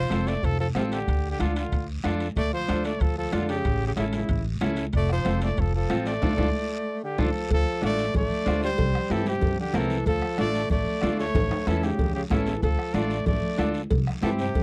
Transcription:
Already playing: F3 C5
0.10 F1 C4 F4 A4, bombo rim, high conga, high timbale, short guiro
0.27 A3 D5, high timbale, short guiro
0.43 F1 F3 A4, bombo low, high timbale, long guiro
0.60 F3 A4
0.75 A1 C3 C4 F4 A4, bombo rim, high conga, high timbale, low timbale, short guiro
0.92 D3 G4, high timbale, short guiro
1.08 D2, bombo low, high timbale, long guiro
1.30 D3 G4
1.39 D2 D3 D4 F4 A4, bombo rim, high conga, high timbale, short guiro
1.55 D3 F4, high timbale, short guiro
1.72 D2, bombo low, high timbale, long guiro
2.04 F2 D4 F4 A4, bombo rim, high conga, high timbale, short guiro
2.20 high timbale, short guiro
2.36 D2 A3 D5, bombo low, high timbale, long guiro
2.53 F3 C5
2.68 D2 D4 F4 A4, bombo rim, high conga, high timbale, short guiro
2.84 A3 D5, high timbale, short guiro
3.00 D2 F3 A4, bombo low, high timbale, long guiro
3.17 F3 A4
3.32 F2 D3 D4 F4 A4, bombo rim, high conga, high timbale, low timbale, short guiro
3.49 C#3 G4, high timbale, short guiro
3.65 A1, bombo low, high timbale, long guiro
3.86 C#3 G4
3.96 A1 C#3 C#4 E4 A4, bombo rim, high conga, high timbale, short guiro
4.13 C#3 E4, high conga, high timbale, short guiro
4.29 A1, bombo low, high timbale, long guiro
4.61 C#2 C#4 E4 A4, bombo rim, high conga, high timbale, low timbale, short guiro
4.76 high timbale, short guiro
4.93 F1 A3 D5, bombo low, high timbale, long guiro
5.09 F3 C5, bombo rim
5.25 F1 C4 F4 A4, bombo rim, high conga, high timbale, short guiro
5.41 A3 D5, high conga, high timbale, short guiro
5.57 F1 F3 A4, bombo low, high timbale, long guiro
5.75 F3 A4
5.90 A1 C4 F4 A4, bombo rim, high conga, high timbale, short guiro
6.06 A3 D5, high timbale, short guiro
6.22 D2 D4 F4 A4, bombo low, high conga, high timbale, long guiro
6.37 D2 D4 F4 A4, bombo low, high conga, high timbale, long guiro
7.04 D3 G4
7.18 D2 F3 D4 F4 A4, bombo low, high conga, high timbale, long guiro
7.50 D2 F3 A4, bombo low, cowbell, long guiro
7.82 A1 A3 D4 F4 A4 D5, bombo rim, high conga, short guiro
7.98 short guiro
8.14 A1 A3 D5, bombo low, cowbell, low conga, long guiro
8.46 D2 D4 F4 C5, bombo rim, high conga, low timbale, short guiro
8.63 G3 C5, short guiro
8.78 C2, bombo low, cowbell, low conga, long guiro
8.95 bombo rim
9.10 G2 E3 C4 E4 G4 A4, bombo rim, high conga, short guiro
9.26 C3 G4, high conga, short guiro
9.41 G2, bombo low, cowbell, low conga, long guiro
9.59 D3 G4
9.74 C2 E3 C4 E4 A4 A#4, bombo rim, high conga, low conga, low timbale, short guiro
9.90 short guiro
10.06 D2 F3 A4, bombo low, cowbell, long guiro
10.22 bombo rim
10.38 A1 A3 D4 F4 A4 D5, bombo rim, high conga, short guiro
10.54 short guiro
10.70 A1 A3 D5, bombo low, cowbell, low conga, long guiro
11.01 D2 D4 F4 A4, bombo rim, high conga, low timbale, short guiro
11.19 A3 C#5, short guiro
11.35 A1, bombo low, cowbell, low conga, high timbale, long guiro
11.51 high timbale
11.67 E2 E3 C#4 E4 A4, bombo rim, high conga, short guiro
11.83 C#3 G4, high conga, high timbale, short guiro
11.99 E2, bombo low, cowbell, low conga, long guiro
12.15 C#3 G4
12.30 A1 E3 C#4 E4 A4, bombo low, bombo rim, high conga, low timbale, short guiro
12.46 low timbale, short guiro
12.62 D2 F3 A4, bombo low, cowbell, long guiro
12.79 bombo rim
12.94 A1 A3 D4 F4 A4 D5, bombo rim, high conga, short guiro
13.10 short guiro
13.26 A1 A3 D5, bombo low, cowbell, low conga, long guiro
13.58 D2 D4 F4 A4, bombo rim, high conga, short guiro
13.74 short guiro
13.90 C2, bombo low, cowbell, low conga, long guiro
14.07 bombo rim
14.22 G2 E3 C4 E4 G4 A4, bombo rim, high conga, short guiro
14.39 C3 G4, short guiro
14.55 G2, bombo low, cowbell, low conga, long guiro

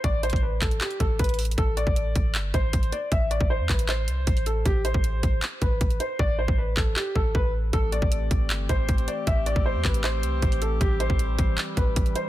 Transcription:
0.04 A1 D5, kick, closed hi-hat
0.23 C5, closed hi-hat
0.30 A1, kick, closed hi-hat
0.36 closed hi-hat
0.43 B4
0.62 A1 A4, kick, clap, closed hi-hat
0.71 closed hi-hat
0.81 G4, clap, closed hi-hat
0.91 closed hi-hat
1.00 A1 A4, kick, closed hi-hat
1.19 A1 B4, kick, closed hi-hat
1.24 closed hi-hat
1.29 closed hi-hat
1.34 closed hi-hat
1.39 closed hi-hat, open hi-hat
1.45 closed hi-hat
1.51 closed hi-hat
1.58 A1 A4, kick, closed hi-hat
1.77 D5, closed hi-hat
1.87 A1, kick
1.96 closed hi-hat
2.16 A1, kick, closed hi-hat
2.35 G1, clap, closed hi-hat
2.54 A1 C5, kick, closed hi-hat
2.73 A1, kick, closed hi-hat
2.83 closed hi-hat
2.92 D5, closed hi-hat
3.12 A1 E5, kick, closed hi-hat
3.31 D5, closed hi-hat
3.41 A1, kick
3.50 C5
3.60 E2
3.69 A1 B4, kick, clap, closed hi-hat
3.79 closed hi-hat
3.89 C5, clap, closed hi-hat
4.08 C2, closed hi-hat
4.27 A1, kick, closed hi-hat
4.37 closed hi-hat
4.46 A4, closed hi-hat
4.66 A1 G4, kick, closed hi-hat
4.85 C5, closed hi-hat
4.94 A1, kick
5.04 closed hi-hat
5.23 A1, kick, closed hi-hat
5.42 clap, closed hi-hat
5.62 A1 B4, kick, closed hi-hat
5.81 A1, kick, closed hi-hat
5.90 closed hi-hat
6.00 C5, closed hi-hat
6.19 A1 D5, kick
6.39 C5
6.48 A1, kick
6.58 B4
6.77 A1 A4, kick, clap
6.96 G4, clap
7.16 A1 A4, kick
7.35 A1 B4, kick
7.73 A1 E3 A3 C4 G4 A4, kick, closed hi-hat
7.92 D5, closed hi-hat
8.02 A1, kick
8.12 closed hi-hat
8.31 A1, kick, closed hi-hat
8.50 G1, clap, closed hi-hat
8.69 A1 C5, kick, closed hi-hat
8.89 A1, kick, closed hi-hat
8.98 closed hi-hat
9.08 D5, closed hi-hat
9.27 A1 E5, kick, closed hi-hat
9.46 D5, closed hi-hat
9.56 A1, kick
9.66 C5
9.75 E2
9.85 A1 B4, kick, clap, closed hi-hat
9.94 closed hi-hat
10.04 C5, clap, closed hi-hat
10.23 C2, closed hi-hat
10.42 A1, kick, closed hi-hat
10.52 closed hi-hat
10.62 A4, closed hi-hat
10.81 A1 G3 G4, kick, closed hi-hat
11.00 C5, closed hi-hat
11.10 A1, kick
11.19 closed hi-hat
11.39 A1, kick, closed hi-hat
11.58 clap, closed hi-hat
11.77 A1 B4, kick, closed hi-hat
11.96 A1, kick, closed hi-hat
12.06 closed hi-hat
12.15 C5, closed hi-hat

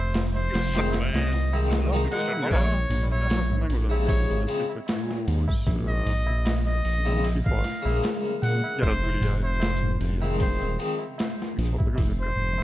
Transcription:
Already playing: F1 C5
0.14 snare, open hi-hat, tabla na
0.35 C5, tabla na
0.53 F1, snare, open hi-hat
0.74 D#3 F3 G#3 C4, snare, open hi-hat, tabla na
0.92 snare, open hi-hat, tabla na
1.14 C2 D#5, snare, open hi-hat, tabla na
1.33 snare, open hi-hat
1.53 D#3 F3 G#3 C4, tabla na
1.71 snare, open hi-hat, tabla na
1.92 D#3 F3 G#3 D#4, closed hi-hat, tabla na
2.12 F#5, open hi-hat
2.32 tabla na
2.50 A#1 C#5, kick, open hi-hat, tabla na
2.71 closed hi-hat, tabla na
2.89 A#1, open hi-hat, tabla ge
3.12 C#5, tabla na
3.29 snare, open hi-hat, tabla na
3.51 tabla na, tabla ge
3.69 A#1, open hi-hat
3.90 C3 C#3 F3 G#3, tabla na
4.08 C#5, kick, open hi-hat, tabla na
4.30 G#1, closed hi-hat, tabla na
4.47 C#3 F3 G#3 C4, open hi-hat
4.70 tabla na
4.87 snare, open hi-hat, tabla na
5.09 snare, tabla na
5.28 D#2, open hi-hat
5.47 kick, tabla na, tabla ge
5.67 A#1, kick, open hi-hat, tabla na
5.88 D#5, tabla na
6.05 A#1, open hi-hat, tabla ge
6.27 tabla na
6.45 snare, open hi-hat, tabla na
6.66 D#5, tabla na
6.85 A#1, open hi-hat
7.05 C#3 F3 G#3 C4, closed hi-hat, tabla na
7.24 open hi-hat, tabla na
7.46 G#1 F5, kick, tabla na
7.64 snare, open hi-hat
7.82 A#1 C#3 F3, tabla na
7.87 G#3 A#3
8.02 snare, open hi-hat, tabla na
8.25 closed hi-hat, tabla na
8.43 A#2 F#5, open hi-hat
8.64 tabla na
8.81 F1 C5, kick, open hi-hat, tabla na
9.04 closed hi-hat, tabla na
9.21 F1, open hi-hat, tabla ge
9.43 C5, tabla na
9.60 snare, open hi-hat, tabla na
9.82 tabla na, tabla ge
10.00 F1, open hi-hat
10.21 D#3 F3 G#3 C4, tabla na
10.39 C5, kick, open hi-hat, tabla na
10.60 D#1, closed hi-hat, tabla na
10.79 D#3 F3 G#3 C4, open hi-hat
10.99 tabla na
11.18 snare, open hi-hat, tabla na
11.38 snare, tabla na
11.58 A#1, open hi-hat
11.78 kick, tabla na, tabla ge
11.96 F1, kick, open hi-hat, tabla na
12.17 C5, tabla na
12.35 F1, tabla ge
12.58 tabla na

